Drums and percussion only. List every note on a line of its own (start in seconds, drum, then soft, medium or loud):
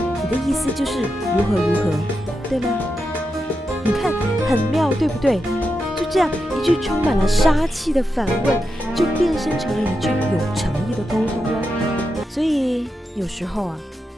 0.15 high bongo soft
0.15 high conga soft
0.15 high timbale medium
0.15 short guiro medium
0.15 maracas soft
0.33 high bongo medium
0.33 high conga soft
0.33 high timbale loud
0.33 long guiro medium
0.33 claves medium
0.33 maracas medium
0.50 high conga soft
0.50 maracas soft
0.68 high bongo medium
0.68 high conga loud
0.68 high timbale medium
0.68 low timbale medium
0.68 short guiro medium
0.68 maracas medium
0.86 high bongo soft
0.86 high conga soft
0.86 short guiro medium
0.86 maracas soft
1.03 high bongo medium
1.03 high conga soft
1.03 low conga medium
1.03 high timbale loud
1.03 long guiro medium
1.03 claves medium
1.03 maracas medium
1.21 high bongo soft
1.21 high conga soft
1.21 maracas soft
1.39 high bongo soft
1.39 low bongo medium
1.39 high conga medium
1.39 high timbale loud
1.39 low timbale medium
1.39 short guiro medium
1.39 claves medium
1.39 maracas medium
1.56 high bongo soft
1.56 high conga medium
1.56 high timbale medium
1.56 short guiro medium
1.56 maracas soft
1.74 high bongo medium
1.74 high conga soft
1.74 long guiro medium
1.74 maracas medium
1.92 high conga soft
1.92 high timbale medium
1.92 maracas soft
2.09 high bongo medium
2.09 high conga loud
2.09 high timbale medium
2.09 low timbale medium
2.09 short guiro medium
2.09 claves medium
2.09 maracas medium
2.27 high bongo soft
2.27 high conga soft
2.27 short guiro medium
2.27 maracas soft
2.44 high bongo medium
2.44 high conga soft
2.44 high timbale medium
2.44 long guiro medium
2.44 maracas medium
2.62 high bongo soft
2.62 high conga soft
2.62 high timbale loud
2.62 claves medium
2.62 maracas soft
2.80 high bongo soft
2.80 low bongo medium
2.80 high conga medium
2.80 low timbale medium
2.80 short guiro medium
2.80 maracas medium
2.97 high bongo soft
2.97 high conga soft
2.97 high timbale medium
2.97 short guiro medium
2.97 maracas soft
3.15 high bongo medium
3.15 high conga soft
3.15 high timbale loud
3.15 long guiro medium
3.15 claves medium
3.15 maracas medium
3.32 high conga soft
3.32 maracas soft
3.50 high bongo medium
3.50 high conga loud
3.50 high timbale medium
3.50 low timbale medium
3.50 short guiro medium
3.50 maracas medium
3.68 high bongo soft
3.68 high conga soft
3.68 short guiro medium
3.68 maracas soft
3.85 high bongo medium
3.85 high conga soft
3.85 low conga medium
3.85 high timbale loud
3.85 long guiro medium
3.85 claves medium
3.85 maracas medium
4.03 high bongo soft
4.03 high conga soft
4.03 low conga medium
4.03 maracas soft
4.20 high bongo soft
4.20 low bongo medium
4.20 high conga loud
4.20 high timbale loud
4.20 low timbale medium
4.20 short guiro medium
4.20 claves medium
4.20 maracas medium
4.38 high bongo soft
4.38 high conga medium
4.38 high timbale medium
4.38 short guiro medium
4.38 maracas soft
4.56 high bongo medium
4.56 long guiro medium
4.56 maracas medium
4.74 high timbale medium
4.74 maracas soft
4.91 high bongo medium
4.91 high conga loud
4.91 high timbale loud
4.91 low timbale medium
4.91 short guiro medium
4.91 claves medium
4.91 maracas medium
5.09 high bongo soft
5.09 high conga soft
5.09 short guiro medium
5.09 maracas soft
5.26 high bongo medium
5.26 high conga soft
5.26 high timbale medium
5.26 long guiro medium
5.26 maracas medium
5.44 high bongo soft
5.44 high conga soft
5.44 high timbale medium
5.44 claves medium
5.44 maracas soft
5.62 high bongo soft
5.62 low bongo medium
5.62 high conga medium
5.62 low timbale medium
5.62 short guiro medium
5.62 maracas medium
5.79 high bongo soft
5.79 high conga soft
5.79 high timbale medium
5.79 short guiro medium
5.79 maracas soft
5.97 high bongo medium
5.97 high conga soft
5.97 high timbale loud
5.97 long guiro medium
5.97 claves medium
5.97 maracas medium
6.15 high conga soft
6.15 maracas soft
6.32 high bongo medium
6.32 high conga loud
6.32 high timbale medium
6.32 low timbale medium
6.32 short guiro medium
6.32 maracas medium
6.50 high bongo soft
6.50 high conga soft
6.50 short guiro medium
6.50 maracas soft
6.68 high bongo medium
6.68 high conga soft
6.68 low conga medium
6.68 high timbale loud
6.68 long guiro medium
6.68 claves medium
6.68 maracas medium
6.86 high bongo soft
6.86 high conga soft
6.86 maracas soft
7.03 high bongo soft
7.03 low bongo medium
7.03 high conga medium
7.03 high timbale loud
7.03 low timbale medium
7.03 short guiro medium
7.03 claves medium
7.03 maracas medium
7.21 high bongo soft
7.21 high conga medium
7.21 high timbale medium
7.21 short guiro medium
7.21 maracas soft
7.38 low bongo medium
7.38 high conga medium
7.38 high timbale loud
7.38 long guiro loud
7.38 claves medium
7.38 maracas loud
8.27 low bongo loud
8.27 high conga loud
8.27 high timbale loud
8.27 long guiro loud
8.27 claves loud
8.27 maracas loud
8.45 low bongo loud
8.45 high conga loud
8.45 high timbale loud
8.45 long guiro loud
8.45 claves loud
8.45 maracas medium
8.80 cowbell loud
8.80 high conga soft
8.80 low agogo loud
8.80 long guiro medium
8.80 claves medium
8.80 maracas medium
8.98 high conga soft
8.98 maracas soft
9.15 cowbell medium
9.15 high conga loud
9.15 low timbale medium
9.15 low agogo medium
9.15 short guiro medium
9.15 maracas medium
9.33 high conga soft
9.33 low agogo medium
9.33 short guiro medium
9.33 maracas soft
9.50 cowbell loud
9.50 high conga soft
9.50 low conga medium
9.50 low agogo loud
9.50 long guiro medium
9.50 claves medium
9.50 maracas medium
9.68 high conga soft
9.68 low conga medium
9.68 maracas soft
9.86 cowbell medium
9.86 high conga medium
9.86 low timbale medium
9.86 low agogo loud
9.86 short guiro medium
9.86 claves medium
9.86 maracas medium
10.04 cowbell medium
10.04 high conga medium
10.04 short guiro medium
10.04 maracas soft
10.21 cowbell loud
10.21 high conga soft
10.21 low agogo loud
10.21 long guiro medium
10.21 maracas medium
10.39 high conga soft
10.39 maracas soft
10.57 cowbell medium
10.57 high conga loud
10.57 low timbale medium
10.57 low agogo loud
10.57 short guiro medium
10.57 claves medium
10.57 maracas medium
10.74 high conga soft
10.74 low agogo medium
10.74 short guiro medium
10.74 maracas soft
10.92 cowbell loud
10.92 high conga soft
10.92 long guiro medium
10.92 maracas medium
11.10 high conga soft
11.10 low agogo loud
11.10 claves medium
11.10 maracas soft
11.27 cowbell medium
11.27 high conga loud
11.27 low timbale medium
11.27 low agogo medium
11.27 short guiro medium
11.27 maracas medium
11.45 high conga soft
11.45 short guiro medium
11.45 maracas soft
11.63 cowbell loud
11.63 high conga soft
11.63 low agogo loud
11.63 long guiro medium
11.63 claves medium
11.63 maracas medium
11.81 maracas soft
11.98 cowbell medium
11.98 high conga loud
11.98 low timbale medium
11.98 low agogo medium
11.98 short guiro medium
11.98 maracas medium
12.16 high conga soft
12.16 low agogo medium
12.16 short guiro medium
12.16 maracas soft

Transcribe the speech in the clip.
你的意思就是如何如何，对吗？”你看很妙，对不对？就这样一句充满了杀气的反问，就变身成了一句有诚意的沟通喽。所以有时候啊，